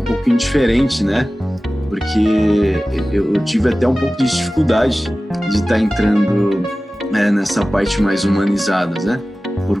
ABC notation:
X:1
M:4/4
L:1/16
Q:1/4=123
K:Bbm
V:1 name="Analog synth lead"
B2 d3 z d z8 z | g2 e3 z d z8 z | e2 f3 z e z4 z f z a z | f2 d3 z d z8 z |
B2 d3 z d z8 z |]
V:2 name="Synth pluck"
[B,DGB] z [B,DGB]3 z [B,DGB]2 z [B,DGA]3 z [B,DGB]2 z | [B,EGB]3 z [B,EGB]3 z [B,EGB]2 z [B,EGB]3 [A,CFA]2- | [A,CFA] z [A,CFB]3 z [A,CFA]2 z [A,CFA]3 z [A,CFA]2 z | z [CDFB]3 z [CDFB]3 z [CDFB]3 z [CDFB] [B,DGB]2 |
z [B,DGc]3 z [B,DGd]3 z [B,DGB]3 z [B,DGB]3 |]
V:3 name="Analog synth bass" clef=bass
G,,,3 G,,,2 G,,,2 E,,4 G,,2 D,,3 | E,,3 E,,2 E,,2 C,,4 E,2 =E,, F,,2- | F,,3 F,,2 F,,2 E,,4 F,2 F,,3 | B,,,2 z B,,2 z8 z G,,,2 |
G,,,2 z G,,2 z8 z G,,2 |]